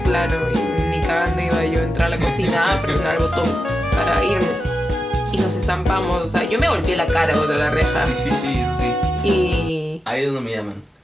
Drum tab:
HH |x-x-x-x-x-xxx-x-|x-x-x-x-x-xxx-xx|x-x-x-x-x-xxx-xx|x-x-x-x-x-xxx-xx|
SD |-o--o------oo---|-o--o-------o---|-o--o------oo---|-o--o------oo---|
BD |o-o---o-o-o---o-|o-o---o-o-o-----|o-o---o-o-o---o-|o-o---o-o-o-----|

HH |x-x-x-x-x-xxx-x-|
SD |-o--o------oo---|
BD |o-o---o-o-o---o-|